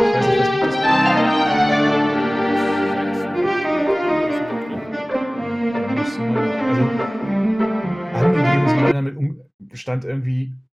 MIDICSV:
0, 0, Header, 1, 6, 480
1, 0, Start_track
1, 0, Key_signature, -2, "minor"
1, 0, Tempo, 421348
1, 950, Time_signature, 6, 3, 24, 8
1, 1437, Tempo, 435098
1, 4317, Tempo, 414365
1, 10159, End_track
2, 0, Start_track
2, 0, Title_t, "Violin section"
2, 0, Program_c, 0, 48
2, 0, Note_on_c, 0, 68, 73
2, 225, Note_on_c, 0, 67, 78
2, 233, Note_off_c, 0, 68, 0
2, 813, Note_off_c, 0, 67, 0
2, 834, Note_on_c, 0, 79, 65
2, 945, Note_on_c, 0, 81, 85
2, 950, Note_off_c, 0, 79, 0
2, 1190, Note_off_c, 0, 81, 0
2, 1197, Note_on_c, 0, 77, 67
2, 1245, Note_off_c, 0, 77, 0
2, 1326, Note_on_c, 0, 75, 58
2, 1372, Note_off_c, 0, 75, 0
2, 1433, Note_on_c, 0, 79, 71
2, 1667, Note_off_c, 0, 79, 0
2, 1672, Note_on_c, 0, 78, 75
2, 1911, Note_off_c, 0, 78, 0
2, 1915, Note_on_c, 0, 74, 66
2, 2148, Note_on_c, 0, 69, 59
2, 2153, Note_off_c, 0, 74, 0
2, 2386, Note_on_c, 0, 67, 58
2, 2391, Note_off_c, 0, 69, 0
2, 3608, Note_off_c, 0, 67, 0
2, 4320, Note_on_c, 0, 74, 47
2, 4499, Note_off_c, 0, 74, 0
2, 5042, Note_on_c, 0, 74, 47
2, 5226, Note_off_c, 0, 74, 0
2, 5768, Note_on_c, 0, 74, 45
2, 5953, Note_off_c, 0, 74, 0
2, 6496, Note_on_c, 0, 74, 50
2, 6677, Note_off_c, 0, 74, 0
2, 7221, Note_on_c, 0, 77, 47
2, 7401, Note_off_c, 0, 77, 0
2, 7940, Note_on_c, 0, 77, 54
2, 8119, Note_off_c, 0, 77, 0
2, 8656, Note_on_c, 0, 76, 57
2, 8832, Note_off_c, 0, 76, 0
2, 9370, Note_on_c, 0, 77, 56
2, 9545, Note_off_c, 0, 77, 0
2, 10074, Note_on_c, 0, 77, 58
2, 10159, Note_off_c, 0, 77, 0
2, 10159, End_track
3, 0, Start_track
3, 0, Title_t, "Violin section"
3, 0, Program_c, 1, 48
3, 0, Note_on_c, 1, 68, 66
3, 231, Note_off_c, 1, 68, 0
3, 237, Note_on_c, 1, 67, 62
3, 830, Note_off_c, 1, 67, 0
3, 833, Note_on_c, 1, 79, 57
3, 949, Note_off_c, 1, 79, 0
3, 952, Note_on_c, 1, 81, 71
3, 1193, Note_off_c, 1, 81, 0
3, 1198, Note_on_c, 1, 77, 60
3, 1314, Note_on_c, 1, 75, 47
3, 1317, Note_off_c, 1, 77, 0
3, 1436, Note_off_c, 1, 75, 0
3, 1442, Note_on_c, 1, 79, 63
3, 1672, Note_off_c, 1, 79, 0
3, 1677, Note_on_c, 1, 78, 64
3, 1914, Note_off_c, 1, 78, 0
3, 1921, Note_on_c, 1, 74, 57
3, 2156, Note_off_c, 1, 74, 0
3, 2161, Note_on_c, 1, 69, 54
3, 2398, Note_off_c, 1, 69, 0
3, 2404, Note_on_c, 1, 67, 50
3, 3616, Note_off_c, 1, 67, 0
3, 4315, Note_on_c, 1, 70, 47
3, 4497, Note_off_c, 1, 70, 0
3, 5040, Note_on_c, 1, 70, 45
3, 5225, Note_off_c, 1, 70, 0
3, 5771, Note_on_c, 1, 74, 50
3, 5954, Note_off_c, 1, 74, 0
3, 6496, Note_on_c, 1, 74, 49
3, 6677, Note_off_c, 1, 74, 0
3, 7217, Note_on_c, 1, 74, 49
3, 7399, Note_off_c, 1, 74, 0
3, 7948, Note_on_c, 1, 74, 54
3, 8123, Note_off_c, 1, 74, 0
3, 8661, Note_on_c, 1, 76, 55
3, 8835, Note_off_c, 1, 76, 0
3, 9368, Note_on_c, 1, 74, 61
3, 9544, Note_off_c, 1, 74, 0
3, 10084, Note_on_c, 1, 74, 61
3, 10159, Note_off_c, 1, 74, 0
3, 10159, End_track
4, 0, Start_track
4, 0, Title_t, "Viola section"
4, 0, Program_c, 2, 48
4, 0, Note_on_c, 2, 56, 63
4, 0, Note_on_c, 2, 58, 59
4, 171, Note_off_c, 2, 58, 0
4, 172, Note_off_c, 2, 56, 0
4, 711, Note_on_c, 2, 60, 56
4, 711, Note_on_c, 2, 63, 58
4, 889, Note_off_c, 2, 60, 0
4, 889, Note_off_c, 2, 63, 0
4, 953, Note_on_c, 2, 60, 50
4, 956, Note_on_c, 2, 63, 50
4, 1290, Note_off_c, 2, 60, 0
4, 1321, Note_on_c, 2, 58, 48
4, 1633, Note_off_c, 2, 63, 0
4, 1673, Note_on_c, 2, 57, 50
4, 1673, Note_on_c, 2, 62, 54
4, 1677, Note_off_c, 2, 58, 0
4, 2384, Note_off_c, 2, 62, 0
4, 2393, Note_off_c, 2, 57, 0
4, 2397, Note_on_c, 2, 58, 46
4, 2397, Note_on_c, 2, 62, 47
4, 3600, Note_off_c, 2, 58, 0
4, 3600, Note_off_c, 2, 62, 0
4, 4312, Note_on_c, 2, 67, 47
4, 4496, Note_off_c, 2, 67, 0
4, 5039, Note_on_c, 2, 67, 45
4, 5225, Note_off_c, 2, 67, 0
4, 5772, Note_on_c, 2, 72, 51
4, 5955, Note_off_c, 2, 72, 0
4, 6501, Note_on_c, 2, 70, 49
4, 6680, Note_off_c, 2, 70, 0
4, 7225, Note_on_c, 2, 69, 52
4, 7404, Note_off_c, 2, 69, 0
4, 7938, Note_on_c, 2, 69, 54
4, 8118, Note_off_c, 2, 69, 0
4, 8647, Note_on_c, 2, 69, 58
4, 8828, Note_off_c, 2, 69, 0
4, 9365, Note_on_c, 2, 69, 59
4, 9542, Note_off_c, 2, 69, 0
4, 10078, Note_on_c, 2, 70, 60
4, 10159, Note_off_c, 2, 70, 0
4, 10159, End_track
5, 0, Start_track
5, 0, Title_t, "Cello section"
5, 0, Program_c, 3, 48
5, 236, Note_on_c, 3, 39, 65
5, 800, Note_off_c, 3, 39, 0
5, 953, Note_on_c, 3, 36, 59
5, 1631, Note_off_c, 3, 36, 0
5, 1674, Note_on_c, 3, 38, 52
5, 2393, Note_off_c, 3, 38, 0
5, 2396, Note_on_c, 3, 43, 46
5, 3600, Note_off_c, 3, 43, 0
5, 3735, Note_on_c, 3, 65, 57
5, 3843, Note_off_c, 3, 65, 0
5, 3847, Note_on_c, 3, 67, 73
5, 4078, Note_off_c, 3, 67, 0
5, 4079, Note_on_c, 3, 63, 62
5, 4196, Note_off_c, 3, 63, 0
5, 4201, Note_on_c, 3, 62, 44
5, 4307, Note_on_c, 3, 65, 63
5, 4317, Note_off_c, 3, 62, 0
5, 4554, Note_on_c, 3, 63, 59
5, 4555, Note_off_c, 3, 65, 0
5, 4795, Note_on_c, 3, 62, 62
5, 4801, Note_off_c, 3, 63, 0
5, 4888, Note_off_c, 3, 62, 0
5, 5044, Note_on_c, 3, 58, 55
5, 5285, Note_off_c, 3, 58, 0
5, 5287, Note_on_c, 3, 57, 65
5, 5528, Note_off_c, 3, 57, 0
5, 5535, Note_on_c, 3, 62, 57
5, 5628, Note_off_c, 3, 62, 0
5, 5781, Note_on_c, 3, 60, 58
5, 5873, Note_off_c, 3, 60, 0
5, 6016, Note_on_c, 3, 58, 64
5, 6607, Note_off_c, 3, 58, 0
5, 6628, Note_on_c, 3, 60, 64
5, 6675, Note_off_c, 3, 60, 0
5, 6738, Note_on_c, 3, 62, 63
5, 6830, Note_off_c, 3, 62, 0
5, 6984, Note_on_c, 3, 58, 61
5, 7101, Note_off_c, 3, 58, 0
5, 7113, Note_on_c, 3, 57, 51
5, 7225, Note_on_c, 3, 62, 68
5, 7228, Note_off_c, 3, 57, 0
5, 7465, Note_off_c, 3, 62, 0
5, 7468, Note_on_c, 3, 60, 75
5, 7706, Note_off_c, 3, 60, 0
5, 7708, Note_on_c, 3, 58, 71
5, 7945, Note_off_c, 3, 58, 0
5, 7950, Note_on_c, 3, 57, 65
5, 8185, Note_off_c, 3, 57, 0
5, 8191, Note_on_c, 3, 55, 75
5, 8419, Note_off_c, 3, 55, 0
5, 8429, Note_on_c, 3, 57, 69
5, 8661, Note_off_c, 3, 57, 0
5, 8667, Note_on_c, 3, 55, 68
5, 8899, Note_off_c, 3, 55, 0
5, 8900, Note_on_c, 3, 53, 77
5, 9488, Note_off_c, 3, 53, 0
5, 9500, Note_on_c, 3, 62, 70
5, 9609, Note_off_c, 3, 62, 0
5, 9609, Note_on_c, 3, 65, 91
5, 9701, Note_off_c, 3, 65, 0
5, 9846, Note_on_c, 3, 63, 74
5, 9961, Note_off_c, 3, 63, 0
5, 9980, Note_on_c, 3, 62, 74
5, 10023, Note_off_c, 3, 62, 0
5, 10089, Note_on_c, 3, 65, 78
5, 10159, Note_off_c, 3, 65, 0
5, 10159, End_track
6, 0, Start_track
6, 0, Title_t, "Double bass section"
6, 0, Program_c, 4, 48
6, 235, Note_on_c, 4, 39, 59
6, 799, Note_off_c, 4, 39, 0
6, 956, Note_on_c, 4, 36, 60
6, 1633, Note_off_c, 4, 36, 0
6, 1679, Note_on_c, 4, 38, 51
6, 2396, Note_off_c, 4, 38, 0
6, 2398, Note_on_c, 4, 31, 52
6, 3601, Note_off_c, 4, 31, 0
6, 3844, Note_on_c, 4, 31, 58
6, 4403, Note_off_c, 4, 31, 0
6, 4557, Note_on_c, 4, 38, 47
6, 5137, Note_off_c, 4, 38, 0
6, 5288, Note_on_c, 4, 30, 64
6, 5866, Note_off_c, 4, 30, 0
6, 6023, Note_on_c, 4, 31, 51
6, 6592, Note_off_c, 4, 31, 0
6, 6741, Note_on_c, 4, 38, 59
6, 7312, Note_off_c, 4, 38, 0
6, 7457, Note_on_c, 4, 33, 51
6, 8028, Note_off_c, 4, 33, 0
6, 8182, Note_on_c, 4, 37, 70
6, 8745, Note_off_c, 4, 37, 0
6, 8894, Note_on_c, 4, 38, 65
6, 9455, Note_off_c, 4, 38, 0
6, 9600, Note_on_c, 4, 34, 77
6, 10159, Note_off_c, 4, 34, 0
6, 10159, End_track
0, 0, End_of_file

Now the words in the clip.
Ich weiß nicht, was wiegt das Original? Mm, 600, 800 Gramm, sowas im Dreh. Dann müsste meiner. Also angegeben ist meiner mit stand irgendwie